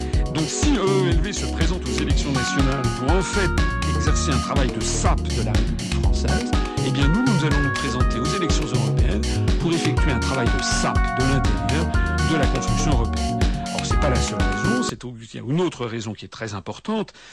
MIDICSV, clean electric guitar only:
0, 0, Header, 1, 2, 480
1, 0, Start_track
1, 0, Key_signature, -6, "minor"
1, 0, Tempo, 491803
1, 133, Time_signature, 4, 2, 24, 8
1, 14537, End_track
2, 0, Start_track
2, 0, Title_t, "Clean electric guitar"
2, 0, Program_c, 0, 27
2, 2296, Note_on_c, 0, 66, 78
2, 2531, Note_off_c, 0, 66, 0
2, 2534, Note_on_c, 0, 68, 84
2, 3007, Note_off_c, 0, 68, 0
2, 3011, Note_on_c, 0, 70, 99
2, 3245, Note_off_c, 0, 70, 0
2, 3257, Note_on_c, 0, 70, 85
2, 3493, Note_off_c, 0, 70, 0
2, 3497, Note_on_c, 0, 73, 97
2, 3970, Note_off_c, 0, 73, 0
2, 3974, Note_on_c, 0, 75, 95
2, 5374, Note_off_c, 0, 75, 0
2, 6138, Note_on_c, 0, 66, 80
2, 6202, Note_off_c, 0, 66, 0
2, 6378, Note_on_c, 0, 68, 84
2, 6855, Note_on_c, 0, 70, 95
2, 6870, Note_off_c, 0, 68, 0
2, 7080, Note_off_c, 0, 70, 0
2, 7092, Note_on_c, 0, 70, 91
2, 7331, Note_off_c, 0, 70, 0
2, 7334, Note_on_c, 0, 73, 96
2, 7807, Note_off_c, 0, 73, 0
2, 7811, Note_on_c, 0, 75, 100
2, 9213, Note_off_c, 0, 75, 0
2, 9734, Note_on_c, 0, 70, 108
2, 10180, Note_off_c, 0, 70, 0
2, 10217, Note_on_c, 0, 66, 99
2, 10689, Note_off_c, 0, 66, 0
2, 10700, Note_on_c, 0, 66, 98
2, 11178, Note_on_c, 0, 63, 86
2, 11191, Note_off_c, 0, 66, 0
2, 11405, Note_off_c, 0, 63, 0
2, 11417, Note_on_c, 0, 63, 83
2, 11659, Note_on_c, 0, 65, 93
2, 11662, Note_off_c, 0, 63, 0
2, 11895, Note_off_c, 0, 65, 0
2, 11899, Note_on_c, 0, 66, 87
2, 12817, Note_off_c, 0, 66, 0
2, 13570, Note_on_c, 0, 68, 106
2, 14052, Note_off_c, 0, 68, 0
2, 14056, Note_on_c, 0, 66, 101
2, 14520, Note_off_c, 0, 66, 0
2, 14537, End_track
0, 0, End_of_file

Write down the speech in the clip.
Donc si EELV se présente aux élections nationales pour en fait exercer un travail de sape de la République française, eh bien nous, nous allons nous présenter aux élections européennes pour effectuer un travail de sape de l'intérieur de la construction européenne. Alors c'est pas la seule raison, c'est une autre raison qui est très importante,